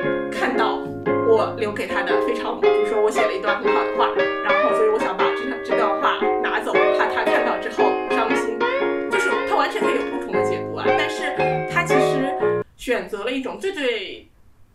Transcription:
0.00 0.57 C#2 loud
0.00 0.35 C#4 medium
0.00 1.55 F4 medium
0.00 0.35 G#4 medium
0.00 1.54 C#5 medium
0.04 0.35 F4 medium
0.04 0.34 C5 medium
0.35 0.53 C#4 soft
0.35 0.54 F4 soft
0.35 0.55 C5 medium
0.54 1.05 C#4 medium
0.54 1.06 F4 medium
0.54 1.05 G#4 medium
0.85 0.99 G#1 medium
1.06 1.73 G#1 loud
1.06 1.36 C#4 medium
1.06 1.36 F4 loud
1.06 1.38 G#4 medium
1.06 1.35 C5 medium
1.36 1.90 C#4 medium
1.36 1.89 F4 medium
1.36 1.89 C5 medium
1.89 2.09 C#4 soft
1.89 2.10 F4 medium
1.89 2.09 C5 medium
2.09 2.62 D#4 medium
2.09 2.61 G4 medium
2.09 2.61 G#4 medium
2.09 2.62 C5 medium
2.62 2.93 D#4 medium
2.62 2.93 G4 medium
2.62 2.93 G#4 medium
2.62 3.11 G#4 medium
2.62 2.91 C5 medium
2.66 3.17 F5 loud
2.93 3.13 D#4 soft
2.93 3.14 G#4 soft
2.93 3.13 C5 soft
3.13 3.64 D#4 medium
3.13 3.63 G4 medium
3.13 3.24 G4 medium
3.13 3.63 G#4 medium
3.13 3.64 C5 medium
3.18 3.26 D#5 loud
3.47 3.52 F4 medium
3.47 3.53 C#5 medium
3.63 3.96 D#4 medium
3.63 4.14 D#4 medium
3.63 3.95 G4 medium
3.63 3.95 G#4 medium
3.63 3.94 C5 medium
3.67 4.19 C5 medium
3.95 4.14 D#4 soft
3.95 4.16 G#4 soft
3.95 4.16 C5 medium
4.15 4.69 D#4 medium
4.15 4.68 G4 medium
4.15 4.67 A#4 medium
4.15 4.68 C#5 medium
4.15 4.50 C#5 loud
4.20 4.47 G4 medium
4.49 4.96 G4 medium
4.49 4.97 D#5 loud
4.68 4.99 D#4 medium
4.68 4.98 G4 medium
4.68 4.99 A#4 medium
4.68 4.97 C#5 medium
4.98 5.05 D#4 medium
4.98 5.18 D#4 soft
4.98 5.18 G4 medium
4.98 5.06 C5 medium
4.98 5.19 C#5 medium
5.18 5.70 D#4 medium
5.18 5.69 G4 medium
5.18 5.68 G4 medium
5.18 5.68 A#4 medium
5.18 5.72 C#5 medium
5.18 5.70 C#5 medium
5.69 6.02 D#4 medium
5.69 6.01 G4 medium
5.69 6.10 G4 medium
5.69 6.02 A#4 medium
5.69 6.00 C#5 loud
5.69 6.10 D#5 medium
6.01 6.20 D#4 soft
6.01 6.21 G4 medium
6.01 6.22 C#5 medium
6.21 6.72 D#4 loud
6.21 6.73 F#4 loud
6.21 6.73 G#4 medium
6.21 6.74 C5 loud
6.73 7.05 D#4 medium
6.73 7.05 F#4 medium
6.73 7.22 F#4 medium
6.73 7.05 G#4 medium
6.73 7.03 C5 medium
6.73 7.26 D#5 loud
7.05 7.25 D#4 soft
7.05 7.25 F#4 soft
7.05 7.25 C5 medium
7.25 7.76 D#4 medium
7.25 7.74 D#4 medium
7.25 7.76 F#4 medium
7.25 7.77 G#4 medium
7.25 7.79 C5 loud
7.25 7.77 C5 medium
7.77 8.07 C4 medium
7.77 8.08 D#4 medium
7.77 8.07 F#4 loud
7.77 8.08 G#4 medium
7.77 8.09 G#4 medium
7.77 8.06 C5 medium
8.07 8.28 C4 medium
8.07 8.28 D#4 soft
8.07 8.29 F#4 soft
8.07 8.30 G#4 medium
8.07 8.28 C5 medium
8.28 8.80 C#4 medium
8.28 8.38 C#4 medium
8.28 8.80 F4 medium
8.28 8.80 G#4 medium
8.28 8.80 A#4 medium
8.28 8.38 A#4 loud
8.60 9.08 F4 medium
8.60 9.13 C#5 loud
8.80 9.11 C#4 medium
8.80 9.10 F4 medium
8.80 9.11 G#4 medium
8.80 9.09 A#4 medium
9.10 9.30 C#4 soft
9.10 9.31 C#4 medium
9.10 9.30 F4 soft
9.10 9.30 A#4 medium
9.10 9.33 A#4 medium
9.30 9.80 C#4 medium
9.30 9.80 F4 medium
9.30 9.79 F4 medium
9.30 9.80 G#4 medium
9.30 9.80 A#4 medium
9.30 9.83 C5 medium
9.80 10.13 C#4 medium
9.80 10.12 F4 medium
9.80 10.22 F4 medium
9.80 10.13 G#4 medium
9.80 10.11 A#4 medium
9.80 10.22 C#5 medium
10.12 10.33 C#4 soft
10.12 10.33 F4 medium
10.12 10.33 A#4 medium
10.33 11.01 G#1 loud
10.33 10.84 D#4 medium
10.33 10.84 F#4 medium
10.33 10.84 G#4 medium
10.33 10.84 C5 medium
10.84 11.17 D#4 medium
10.84 11.17 F#4 medium
10.84 11.16 G#4 medium
10.84 11.16 C5 medium
10.84 11.35 C5 medium
10.88 11.40 G#5 loud
11.17 11.36 D#4 soft
11.17 11.36 F#4 soft
11.17 11.37 C5 medium
11.36 11.57 D#2 loud
11.36 11.89 D#4 medium
11.36 11.89 F#4 medium
11.36 11.89 G#4 medium
11.36 11.89 C5 medium
11.36 11.86 C5 medium
11.36 11.92 F#5 loud
11.70 12.16 D#2 loud
11.89 12.21 D#4 medium
11.89 12.20 F#4 medium
11.89 12.38 F#4 medium
11.89 12.20 G#4 medium
11.89 12.19 C5 medium
11.89 12.37 D#5 medium
12.20 12.41 D#4 soft
12.20 12.41 F#4 medium
12.20 12.41 C5 medium
12.40 12.62 A#1 medium
12.40 12.62 F4 medium
12.40 12.62 G#4 medium
12.40 12.62 A#4 medium
12.40 12.62 D5 medium

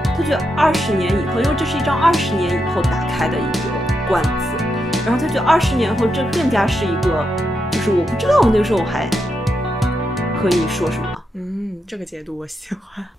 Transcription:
0.00 0.40 A3 medium
0.00 0.12 D4 medium
0.00 11.15 A5 medium
0.05 0.36 F#1 loud
0.05 1.43 F#2 medium
0.05 1.27 F#4 medium
0.05 5.60 F#4 medium
0.05 2.82 C#5 medium
0.05 2.82 E5 medium
0.05 kick loud
0.05 closed hi-hat medium
0.22 0.56 C#4 medium
0.40 0.71 F#1 loud
0.40 0.74 A3 medium
0.40 closed hi-hat soft
0.58 0.91 C#4 medium
0.74 1.06 F#1 loud
0.74 1.09 A3 medium
0.74 snare loud
0.74 closed hi-hat medium
0.74 tambourine medium
0.92 1.61 C#4 medium
1.09 1.40 F#1 loud
1.09 1.79 A3 medium
1.09 kick medium
1.09 closed hi-hat soft
1.27 1.44 F#4 medium
1.44 1.75 F#1 loud
1.44 2.84 F#2 medium
1.44 2.66 F#4 medium
1.44 kick medium
1.44 closed hi-hat medium
1.62 1.96 C#4 medium
1.79 2.10 E1 medium
1.79 2.14 A3 medium
1.79 closed hi-hat medium
1.97 2.30 C#4 medium
2.13 2.45 F#1 loud
2.13 2.49 A3 medium
2.13 snare loud
2.13 closed hi-hat medium
2.13 tambourine medium
2.32 2.91 C#4 medium
2.49 2.80 F#1 loud
2.49 3.19 A3 medium
2.49 closed hi-hat soft
2.67 2.84 F#4 medium
2.84 3.15 B1 medium
2.84 4.23 B2 medium
2.84 4.06 F#4 medium
2.84 5.61 B4 medium
2.84 5.61 D5 medium
2.84 kick loud
2.84 closed hi-hat medium
3.01 3.36 D4 medium
3.19 3.50 B1 loud
3.19 3.53 A3 medium
3.19 closed hi-hat soft
3.37 3.71 D4 medium
3.54 3.85 B1 loud
3.54 3.89 A3 medium
3.54 snare loud
3.54 closed hi-hat medium
3.54 tambourine medium
3.72 4.41 D4 medium
3.89 4.20 B1 medium
3.89 4.59 A3 medium
3.89 kick medium
3.89 closed hi-hat soft
4.07 4.25 F#4 medium
4.24 4.55 B1 loud
4.24 5.64 B2 medium
4.24 5.46 F#4 medium
4.24 kick medium
4.24 closed hi-hat medium
4.42 4.75 D4 medium
4.59 4.89 A1 medium
4.59 4.94 A3 medium
4.59 closed hi-hat medium
4.77 5.10 D4 medium
4.93 5.24 B1 loud
4.93 5.29 A3 medium
4.93 snare loud
4.93 closed hi-hat medium
4.93 tambourine medium
5.12 5.71 D4 medium
5.28 5.59 B1 loud
5.28 5.98 A3 medium
5.28 closed hi-hat soft
5.47 5.64 F#4 medium
5.63 5.94 F#1 loud
5.63 7.02 F#2 medium
5.63 8.40 F#4 medium
5.63 6.85 F#4 medium
5.63 8.40 C#5 medium
5.63 8.40 E5 medium
5.63 kick loud
5.63 closed hi-hat medium
5.81 6.15 C#4 medium
5.98 6.29 F#1 medium
5.98 6.33 A3 medium
5.98 closed hi-hat medium
6.16 6.49 C#4 medium
6.33 6.64 F#1 loud
6.33 6.68 A3 medium
6.33 snare loud
6.33 closed hi-hat medium
6.33 tambourine medium
6.51 7.19 C#4 medium
6.68 6.99 F#1 medium
6.68 7.37 A3 medium
6.68 kick medium
6.68 closed hi-hat soft
6.85 7.03 F#4 medium
7.03 7.34 F#1 medium
7.03 8.42 F#2 medium
7.03 8.25 F#4 medium
7.03 kick medium
7.03 closed hi-hat medium
7.20 7.54 C#4 medium
7.38 7.68 E1 loud
7.38 7.72 A3 medium
7.38 closed hi-hat medium
7.55 7.89 C#4 medium
7.72 8.03 F#1 loud
7.72 8.07 A3 medium
7.72 snare loud
7.72 closed hi-hat medium
7.72 tambourine medium
7.90 8.49 C#4 medium
8.07 8.38 F#1 medium
8.07 8.77 A3 medium
8.07 closed hi-hat soft
8.25 8.42 F#4 medium
8.42 8.73 B1 loud
8.42 9.81 B2 medium
8.42 11.15 F#4 medium
8.42 9.64 F#4 medium
8.42 11.15 B4 medium
8.42 11.15 D5 medium
8.42 kick loud
8.42 closed hi-hat medium
8.60 8.93 D4 medium
8.77 9.08 B1 loud
8.77 9.11 A3 medium
8.77 closed hi-hat medium
8.95 9.28 D4 medium
9.12 9.43 B1 medium
9.12 9.46 A3 medium
9.12 snare loud
9.12 closed hi-hat medium
9.12 tambourine medium
9.29 9.98 D4 medium
9.47 9.78 B1 medium
9.47 10.16 A3 medium
9.47 kick medium
9.47 closed hi-hat soft
9.65 9.82 F#4 medium
9.82 10.13 B1 loud
9.82 11.15 B2 medium
9.82 11.04 F#4 medium
9.82 kick medium
9.82 closed hi-hat medium
10.00 10.33 D4 medium
10.17 10.48 A1 medium
10.17 10.51 A3 medium
10.17 closed hi-hat soft
10.34 10.68 D4 medium
10.51 10.82 B1 loud
10.51 10.86 A3 medium
10.51 snare loud
10.51 closed hi-hat medium
10.51 tambourine medium
10.69 11.15 D4 medium
10.86 11.15 B1 loud
10.86 11.15 A3 medium
10.86 closed hi-hat soft
11.04 11.15 F#4 medium

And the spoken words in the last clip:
他觉得二十年以后，因为这是一张二十年以后打开的一个罐子，然后他觉得二十年后这更加是一个，就是我不知道我那个时候我还和你说什么，嗯，这个解读我喜欢。